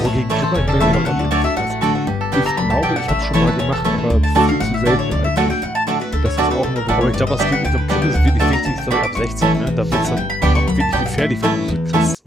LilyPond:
<<
  \new Staff \with { instrumentName = "Mandolin" } { \time 4/4 \key d \major \tempo 4 = 237 cis''8 r8 d''8 c''8 cis''8 d''8 e''8 f''8 | fis''8 d''8 cis''8 e''8 fis''4. r8 | r4. bes''8 b''8 a''8 g''8 fis''8 | e''8 d''8 cis''8 b'8 cis''8 a'8 r4 |
r8 a''8 g''8 f''8 fis''8 e''8 d''8 cis''8 | d''8 e''8 fis''8 g''8 fis''8 a''8 r8 b'8 | a'8 cis''8 d''8 b'8 a'8 bes'8 b'8 cis''8 | d''8 dis''8 e''8 fis''8 g''8 b'8 d''8 g''8 |
fis''8 g''8 a''8 bes''8 a''8 g''8 b''8 d'''8 | cis'''2 r4 a''8 fis''8 | g''8 b''8 d'''8 cis'''8 b''8 a''8 g''8 fis''8 | e''8 r2. r8 | }
  \new Staff \with { instrumentName = "Mandolin" } { \time 4/4 \key d \major r4 <a e' cis'' a''>8 r4. <a e' cis'' a''>8 r8 | r4 <a fis' d'' a''>8 r4. <a fis' d'' a''>8 r8 | r4 <b g' d'' g''>8 r4. <b g' d'' g''>8 r8 | r4 <a e' cis'' a''>8 r4. <a e' cis'' a''>8 r8 |
r4 <a fis' d'' a''>8 r4. <a fis' d'' a''>8 r8 | r4 <a fis' d'' a''>8 r4. <a fis' d'' a''>8 r8 | r4 <a fis' d'' a''>8 r4. <a fis' d'' a''>8 r8 | r4 <b g' d'' g''>8 r4. <b g' d'' g''>8 r8 |
r4 <a fis' d'' a''>8 r4. <a fis' d'' a''>8 r8 | r4 <a e' cis'' a''>8 r4. <a e' cis'' a''>8 r8 | r4 <b g' d'' g''>8 r4. <b g' d'' g''>8 r8 | r4 <a e' cis'' a''>8 r4. <a e' cis'' a''>8 r8 | }
  \new Staff \with { instrumentName = "Five-string banjo" } { \time 4/4 \key d \major a8 e'8 a8 a'8 cis'8 a'8 e'8 a8 | a4 d'8 a'8 fis'8 a8 a'8 fis'8 | g'8 a'8 g'8 a'8 d'8 g'8 a'8 d'8 | a8 e'8 a8 a'8 cis'8 a'8 e'8 a8 |
r4 <a d' fis'>8 r4. <a d' fis'>8 r8 | r4 <a d' fis'>8 r4. <a d' fis'>8 r8 | r4 <a d' fis'>8 r4. <a d' fis'>8 r8 | r4 <b d' g'>8 r4. <b d' g'>8 r8 |
r4 <a d' fis'>8 r4. <a d' fis'>8 r8 | r4 <a cis' e'>8 r4. <a cis' e'>8 r8 | r4 <b d' g'>8 r4. <b d' g'>8 r8 | r4 <a cis' e'>8 r4. <a cis' e'>8 r8 | }
  \new Staff \with { instrumentName = "Steel-string acoustic guitar" } { \time 4/4 \key d \major << { r4 <e a cis' e'>4 r4 <e a cis' e'>4 | r4 <d a d' fis'>8 <d' fis'>8 r4 <d a d' fis'>4 | r4 <d g b g'>4 r2 | r4 <e a cis' e'>8 <cis' e'>8 r4 <e a cis' e'>4 |
r4 <d a d' fis'>4 r4 <d a d' fis'>4 | r4 <d a d' fis'>8 <d' fis'>8 r4 <d a d' fis'>8 <d' fis'>8 | r4 <d a d' fis'>8 <d' fis'>8 r2 | r4 <d g b g'>4 r4 <d g b g'>4 |
r4 <d a d' fis'>8 <d' fis'>8 r2 | r4 <e a cis' e'>8 <cis' e'>8 r4 <e a cis' e'>8 <cis' e'>8 | r4 <d g b g'>4 r2 | r4 <e a cis' e'>4 r4 <e a cis' e'>8 <cis' e'>8 | } \\ { a,2 e,2 | d2 a,2 | g,2 fis,4 g,4 | a,2 e,2 |
d2 a,2 | d2 a,2 | d2 b,4 a,4 | g,2 d2 |
d2 cis4 b,4 | a,2 e,2 | g,2 fis,4 g,4 | a,2 e,2 | } >> }
  \new Staff \with { instrumentName = "Upright bass" } { \clef bass \time 4/4 \key d \major a,,2 e,,2 | d,2 a,,2 | g,,2 cis,4 b,,4 | a,,2 e,,2 |
d,2 a,,2 | d,2 a,,2 | d,2 b,,4 a,,4 | g,,2 d,2 |
d,2 a,,2 | a,,2 b,,4 a,,4 | g,,4 d,4 cis,4 b,,4 | a,,2 e,2 | }
>>